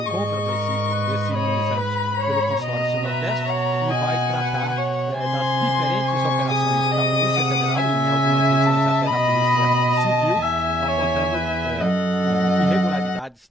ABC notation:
X:1
M:6/8
L:1/8
Q:3/8=46
K:G#m
V:1 name="Violin"
c'3 b3 | a3 g2 z | [K:G#phr] ^b2 c' d'3 | g2 a b2 a |
g3 f3 |]
V:2 name="Violin"
d3 c B c | d e f4 | [K:G#phr] g3 g d f | e3 d3 |
e3 d3 |]
V:3 name="Viola"
G A B d B c | d B c d B c | [K:G#phr] ^B3 G3 | e3 d3 |
e c B A3 |]
V:4 name="Cello" clef=bass
G,,6 | B,,6 | [K:G#phr] ^B,,6 | C,3 B,,3 |
E,,3 F,,3 |]